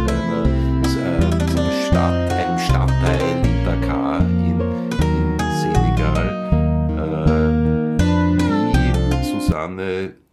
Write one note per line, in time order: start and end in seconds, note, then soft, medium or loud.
0.00 0.18 C2 medium
0.00 0.42 C3 medium
0.00 0.48 A3 medium
0.06 0.37 F3 soft
0.06 0.83 E4 medium
0.06 0.36 A4 soft
0.06 0.37 C5 soft
0.45 0.93 C2 medium
0.45 1.16 C3 medium
0.45 1.91 C4 medium
0.82 1.41 A#3 soft
0.82 1.41 C4 soft
0.82 1.41 E4 soft
0.82 1.19 E4 medium
1.19 1.67 E2 medium
1.19 1.90 G3 medium
1.19 1.30 F4 medium
1.32 1.39 E4 medium
1.40 1.47 D4 medium
1.47 1.49 E4 medium
1.47 1.56 E4 medium
1.54 1.84 A#3 soft
1.54 1.84 C4 soft
1.54 1.94 D4 medium
1.54 1.85 E4 medium
1.92 2.41 F2 loud
1.92 2.66 F3 medium
1.92 3.44 C4 medium
1.92 2.28 D#4 medium
2.30 2.90 D#4 soft
2.30 2.69 F#4 medium
2.30 2.91 A4 medium
2.30 2.90 F5 soft
2.69 3.17 C2 medium
2.69 3.41 C3 medium
2.69 2.74 F4 medium
2.88 3.07 D#4 medium
3.06 3.13 C4 medium
3.06 3.35 D#4 soft
3.06 3.36 F4 soft
3.06 3.36 A4 medium
3.13 3.19 C#4 medium
3.20 3.44 C4 medium
3.42 3.92 A#1 medium
3.42 4.17 A#3 medium
3.42 4.55 A#3 medium
3.42 4.22 C#4 loud
3.81 4.44 A#4 soft
3.81 4.44 C5 soft
3.81 4.44 C#5 soft
4.20 4.71 F2 medium
4.20 4.97 F3 medium
4.20 4.95 A#3 medium
4.59 4.91 A#4 soft
4.59 4.91 C5 soft
4.59 4.92 C#5 medium
4.91 4.99 B4 medium
4.99 5.49 D#2 medium
4.99 5.77 D#3 medium
4.99 7.33 F#3 medium
4.99 5.39 A#4 medium
5.39 5.76 A#3 soft
5.39 5.78 G#4 medium
5.75 6.25 A#1 medium
5.75 6.14 D#3 medium
5.75 5.95 F#4 medium
5.97 6.15 F4 medium
6.15 6.51 A#3 medium
6.15 6.86 D#4 medium
6.52 7.00 D#2 medium
6.52 7.26 A#3 medium
6.89 7.25 D#3 medium
7.26 7.74 D#2 medium
7.26 7.63 A#3 medium
7.26 7.97 A#3 medium
7.65 8.00 D#3 medium
7.99 8.47 F2 loud
7.99 8.74 F3 medium
7.99 9.52 D4 loud
7.99 8.38 B4 medium
8.38 8.73 C4 medium
8.38 8.74 A4 medium
8.73 9.22 C2 loud
8.73 9.10 F3 soft
8.73 8.91 G4 medium
8.94 9.12 A4 medium
9.11 9.48 C4 medium
9.11 9.52 F4 medium
9.48 9.52 F2 medium